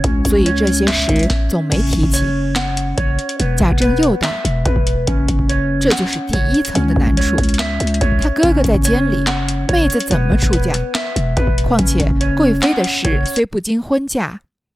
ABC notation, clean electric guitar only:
X:1
M:4/4
L:1/8
Q:1/4=143
K:Emix
V:1 name="Clean electric guitar"
C2 c2 e4 | C2 c2 f2 c2 | B,2 B2 e2 B2 | C2 c2 f2 c2 |
C2 c2 e2 c2 | C2 c2 f2 c2 | B,2 B2 e2 B2 | C2 c2 f2 c2 |]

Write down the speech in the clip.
所以这些时总没提起。”贾政又道：“这就是第一层的难处。他哥哥在监里，妹子怎么出嫁？况且贵妃的事虽不经婚嫁，